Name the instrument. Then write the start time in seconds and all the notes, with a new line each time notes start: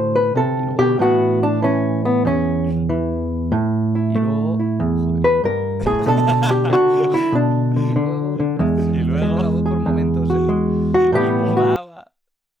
hollow-body jazz guitar
Already playing: A2 D3 F#4 C5
0.16 B4
0.36 C3 A4
0.79 B2 G4
0.99 A2 E3 B3 F#4
1.43 D4
1.62 E3 C#4
2.05 B3
2.25 E2 C#4
2.89 E3
3.52 A2
3.95 E4
4.15 A3
4.60 E4
4.80 E2
5.24 B4
5.44 G2 A#4
5.86 A2 G#4
6.06 B2 D3 D4 A4
6.51 G4
6.70 D3 F#4
7.14 E4
7.32 B2 D4
7.76 D3
7.96 D3
8.40 D3
8.59 E2 G#3
9.22 G#3
9.66 G#4
9.86 E2
10.30 F#4
10.49 G#3
10.94 F#4
11.12 A2 E3 G3 B3 G4
11.57 F#4